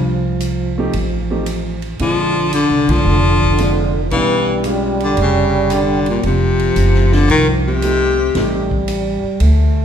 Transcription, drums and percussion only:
0.40 hi-hat pedal soft
0.40 ride medium
0.93 kick soft
0.93 ride medium
1.46 hi-hat pedal soft
1.46 ride medium
1.82 ride soft
1.99 kick soft
1.99 ride soft
2.53 hi-hat pedal soft
2.53 ride medium
2.89 kick medium
2.89 ride medium
3.42 kick soft
3.58 hi-hat pedal soft
3.58 ride medium
4.11 kick soft
4.11 ride soft
4.64 hi-hat pedal soft
4.64 ride medium
5.00 ride soft
5.17 kick soft
5.17 ride soft
5.70 hi-hat pedal medium
5.70 ride medium
6.06 ride soft
6.23 kick soft
6.23 ride soft
6.59 ride soft
6.76 hi-hat pedal soft
6.76 ride medium
6.94 snare soft
7.12 snare soft
7.30 kick soft
7.30 ride medium
7.82 hi-hat pedal soft
7.82 ride medium
8.35 kick soft
8.35 snare soft
8.35 ride medium
8.71 kick soft
8.88 hi-hat pedal soft
8.88 ride medium
9.40 kick soft
9.40 ride medium

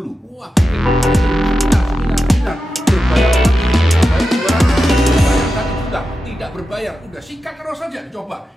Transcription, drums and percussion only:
0.57 kick medium
0.57 snare soft
0.57 closed hi-hat medium
1.03 closed hi-hat medium
1.15 kick loud
1.15 snare soft
1.15 closed hi-hat medium
1.61 cross-stick soft
1.61 closed hi-hat medium
1.72 kick medium
1.72 snare medium
1.72 closed hi-hat medium
2.18 closed hi-hat medium
2.30 kick loud
2.30 snare medium
2.30 closed hi-hat medium
2.47 cross-stick medium
2.76 closed hi-hat medium
2.87 kick medium
2.87 snare medium
2.87 closed hi-hat medium
3.16 snare medium
3.33 closed hi-hat medium
3.45 kick loud
3.45 snare medium
3.45 closed hi-hat medium
3.74 snare medium
3.91 closed hi-hat medium
4.03 kick loud
4.03 snare loud
4.03 closed hi-hat medium
4.20 snare medium
4.31 snare loud
4.49 snare medium
4.49 closed hi-hat medium
4.60 kick loud
4.60 snare loud
4.60 closed hi-hat medium
4.69 snare medium
4.77 snare loud
4.83 snare loud
4.89 snare loud
4.98 snare loud
5.06 snare loud
5.06 closed hi-hat medium
5.12 snare medium
5.16 kick loud
5.16 snare medium
5.16 crash medium
5.21 snare medium
5.27 snare medium
5.32 snare soft
5.37 snare soft

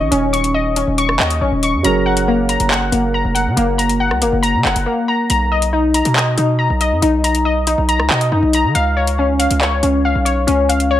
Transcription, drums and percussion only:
0.12 closed hi-hat medium
0.34 closed hi-hat medium
0.44 closed hi-hat medium
0.76 closed hi-hat medium
0.98 closed hi-hat medium
1.09 cross-stick medium
1.20 clap loud
1.30 closed hi-hat medium
1.63 closed hi-hat medium
1.84 closed hi-hat medium
2.17 closed hi-hat medium
2.49 closed hi-hat medium
2.60 closed hi-hat medium
2.71 clap loud
2.92 closed hi-hat medium
3.36 closed hi-hat medium
3.57 closed hi-hat medium
3.79 closed hi-hat medium
3.89 closed hi-hat medium
4.11 cross-stick medium
4.22 closed hi-hat medium
4.43 closed hi-hat medium
4.65 clap loud
4.76 closed hi-hat medium
5.30 closed hi-hat medium
5.62 closed hi-hat medium
5.94 closed hi-hat medium
6.05 closed hi-hat medium
6.16 clap loud
6.38 closed hi-hat medium
6.81 closed hi-hat medium
7.02 closed hi-hat medium
7.24 closed hi-hat medium
7.35 closed hi-hat medium
7.67 closed hi-hat medium
7.89 closed hi-hat medium
8.00 cross-stick medium
8.10 clap loud
8.21 closed hi-hat medium
8.53 closed hi-hat medium
8.75 closed hi-hat medium
9.07 closed hi-hat medium
9.40 closed hi-hat medium
9.51 closed hi-hat medium
9.61 clap loud
9.83 closed hi-hat medium
10.26 closed hi-hat medium
10.48 closed hi-hat medium
10.70 closed hi-hat medium
10.80 closed hi-hat medium

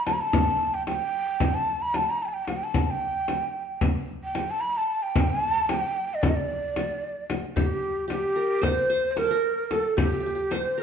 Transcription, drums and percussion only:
0.07 frame drum medium
0.33 frame drum loud
0.87 frame drum medium
1.40 frame drum medium
1.94 frame drum medium
2.47 frame drum medium
2.74 frame drum medium
3.28 frame drum medium
3.81 frame drum medium
4.35 frame drum medium
5.16 frame drum loud
5.69 frame drum medium
6.23 frame drum medium
6.76 frame drum medium
7.30 frame drum medium
7.57 frame drum medium
8.10 frame drum medium
8.63 frame drum medium
9.17 frame drum medium
9.71 frame drum medium
9.98 frame drum loud
10.52 frame drum medium

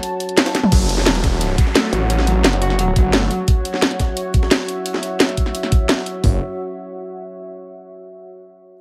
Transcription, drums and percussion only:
0.03 closed hi-hat loud
0.03 closed hi-hat medium
0.20 closed hi-hat medium
0.29 closed hi-hat soft
0.37 snare loud
0.37 closed hi-hat medium
0.37 closed hi-hat loud
0.46 snare loud
0.46 closed hi-hat soft
0.46 closed hi-hat medium
0.55 snare medium
0.55 closed hi-hat medium
0.63 mid tom medium
0.72 kick loud
0.72 closed hi-hat medium
0.72 closed hi-hat loud
0.72 crash loud
0.89 closed hi-hat medium
0.98 snare soft
1.06 snare loud
1.06 closed hi-hat medium
1.06 closed hi-hat loud
1.15 snare soft
1.15 closed hi-hat soft
1.24 kick medium
1.24 snare medium
1.24 closed hi-hat medium
1.41 closed hi-hat medium
1.58 kick loud
1.58 closed hi-hat medium
1.67 snare soft
1.75 snare loud
1.75 closed hi-hat loud
1.75 closed hi-hat medium
1.93 closed hi-hat medium
2.10 closed hi-hat medium
2.19 snare medium
2.19 snare soft
2.27 closed hi-hat medium
2.44 snare loud
2.44 closed hi-hat medium
2.53 snare soft
2.53 closed hi-hat soft
2.62 closed hi-hat medium
2.70 snare soft
2.79 closed hi-hat medium
2.96 kick loud
2.96 closed hi-hat medium
3.13 snare loud
3.13 closed hi-hat medium
3.31 closed hi-hat medium
3.48 kick loud
3.48 closed hi-hat medium
3.65 closed hi-hat medium
3.74 snare soft
3.82 snare loud
3.82 closed hi-hat medium
3.91 snare soft
3.91 closed hi-hat soft
4.00 kick medium
4.00 snare medium
4.00 closed hi-hat medium
4.17 closed hi-hat medium
4.34 kick loud
4.34 closed hi-hat medium
4.43 snare soft
4.51 snare loud
4.51 closed hi-hat medium
4.68 closed hi-hat medium
4.86 closed hi-hat medium
4.94 snare soft
5.03 closed hi-hat medium
5.20 snare loud
5.20 closed hi-hat medium
5.29 snare soft
5.29 closed hi-hat soft
5.37 kick medium
5.37 closed hi-hat medium
5.46 snare soft
5.55 closed hi-hat medium
5.63 snare medium
5.72 kick loud
5.72 closed hi-hat medium
5.89 snare loud
5.89 closed hi-hat medium
6.06 closed hi-hat medium
6.24 kick loud
6.24 floor tom loud
6.24 open hi-hat medium

